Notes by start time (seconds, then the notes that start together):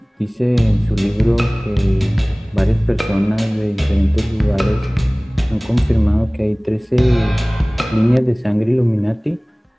0.58 A1, kick, closed hi-hat
0.98 closed hi-hat
1.20 B1, kick
1.38 cross-stick, closed hi-hat
1.77 A1, kick, closed hi-hat
2.01 A2, closed hi-hat
2.18 kick, closed hi-hat
2.58 A1, kick, closed hi-hat
2.99 cross-stick, closed hi-hat
3.38 closed hi-hat
3.78 D2, closed hi-hat
4.18 muted fingered electric bass stroke, closed hi-hat
4.40 C2, kick
4.58 B1, cross-stick, closed hi-hat
4.83 cross-stick
4.97 C2, kick, closed hi-hat
5.38 kick, closed hi-hat
5.61 closed hi-hat
5.77 D2, kick, closed hi-hat
6.98 A1, kick, crash
7.38 closed hi-hat
7.60 kick
7.78 cross-stick, closed hi-hat